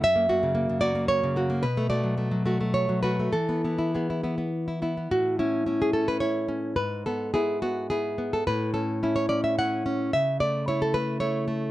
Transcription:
\new Staff \with { instrumentName = "Nylon-string guitar" } { \time 3/4 \key a \major \tempo 4 = 108 << { e''4. d''8 cis''4 | b'8 d''4. cis''8 b'8 | a'4 gis'4 r4 | fis'8 e'8. gis'16 a'16 b'16 cis''4 |
b'8 a'8 gis'8 fis'8 gis'8. a'16 | b'8 a'8. cis''16 d''16 e''16 fis''4 | e''8 d''8 cis''16 a'16 b'8 cis''4 | } \\ { fis,16 ais16 <ais fis'>16 cis16 ais16 cis16 <ais fis'>16 ais8 cis16 <ais fis'>16 ais16 | b,16 a16 <a fis'>16 fis16 a16 fis16 <a fis'>16 a8 fis16 <a fis'>16 a16 | e16 b16 <b e'>16 e'16 b16 e'16 <b e'>16 b8 e'16 <b e'>16 b16 | a,8 cis'8 <cis' e'>8 cis'8 <cis' e'>8 cis'8 |
gis,8 b8 <b e'>8 b8 <b e'>8 b8 | a,8 cis'8 <cis' e'>8 cis'8 <cis' e'>8 cis'8 | cis8 a8 <a e'>8 a8 <a e'>8 a8 | } >> }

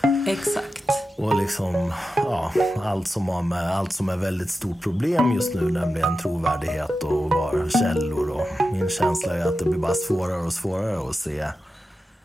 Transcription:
\new Staff \with { instrumentName = "Handbells" } { \time 6/8 \key fis \major \tempo 4. = 47 << { eis''4 gis''8 ais''4 gis''8 | fis''2~ fis''8 r8 | b''4 dis'''8 cis'''4 b''8 | fis''4 gis''8 ais''4. | } \\ { cis'8 gis'8 cis''8 gis'8 cis''8 gis'8 | <fis' ais' cis''>2. | b16 b'16 fis'16 dis''16 fis''16 dis''16 fis''16 dis''16 b'16 fis'16 b'16 fis'16 | ais16 ais'16 fis'16 cis''16 fis'16 ais'16 fis'16 cis''16 ais'16 fis'16 ais'16 fis'16 | } >> }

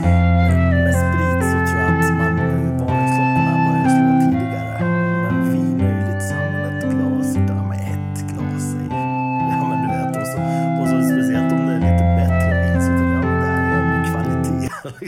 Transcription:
<<
  \new Staff \with { instrumentName = "Flute" } { \time 6/8 \key c \major \tempo 4. = 41 f''8 e''16 d''16 c''8 a'4. | a''4 g''8 f''8 c''8. r16 | d''4. r4. | a''4 g''16 e''16 f''8 e''16 d''16 e''8 |
f''8 e''16 d''16 c''8 a'4. | }
  \new Staff \with { instrumentName = "Nylon-string guitar" } { \clef bass \time 6/8 \key c \major f,8 c8 c'8 c8 e8 c8 | c8 e8 <e c'>8 a,8 f8 <f c'>8 | g,8 d8 <d c'>8 g,8 d8 <d b>8 | c8 e8 c'8 e8 c'8 e8 |
f,8 c8 c'8 c8 e8 c8 | }
>>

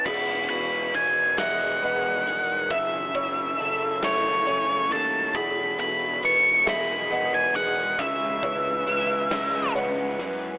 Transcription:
<<
  \new Staff \with { instrumentName = "Lead electric guitar" } { \time 6/8 \key e \major \tempo 4. = 45 b''8 b''8 gis''8 fis''4. | e''4. cis''4 a''8 | b''8 b''8 cis'''8 b''8. gis''16 fis''8 | e''2 r4 | }
  \new Staff \with { instrumentName = "Felt piano" } { \time 6/8 \key e \major gis'4 b'8 e''8 dis''4 | e''8 cis''8 a'4 cis''8 a'8 | gis'4 b'8 e''8 dis''4 | e''8 cis''8 b'4 cis''8 b'8 | }
  \new Staff \with { instrumentName = "Ambient pad" } { \time 6/8 \key e \major << { <dis gis'>2. | <e' a'>2. | <dis gis'>2. | <cis' b'>2. | } \\ { r2. | fis2. | gis2.~ | gis2. | } >> }
  \new Staff \with { instrumentName = "Clean electric guitar" } { \clef bass \time 6/8 \key e \major e,8 b,8 dis8 gis8 b8 dis8 | fis,8 cis4 a8 cis'4 | e,8 b,8 dis8 gis8 b8 dis8 | cis8 e8 e8 gis8 b8 e8 | }
  \new Staff \with { instrumentName = "Picked electric bass" } { \clef bass \time 6/8 \key e \major e,,8 e,,8 e,,8 e,,8 e,,8 e,,8 | fis,,8 fis,,8 fis,,8 fis,,8 fis,,8 dis,8 | e,,8 e,,8 e,,8 e,,8 e,,8 e,,8 | cis,8 cis,8 cis,8 cis,8 cis,8 fis,8 | }
  \new DrumStaff \with { instrumentName = "Drums" } \drummode { \time 6/8 <cymc bd>8 hh8 hh8 <hh sn>8 hh8 hh8 | <hh bd>8 <hh bd>8 hh8 <hh sn>8 hh8 hh8 | <hh bd>8 hh8 hh8 <hh sn>8 hh8 hh8 | <hh bd>8 <hh bd>8 hh8 <hh sn>8 hh8 hh8 | }
>>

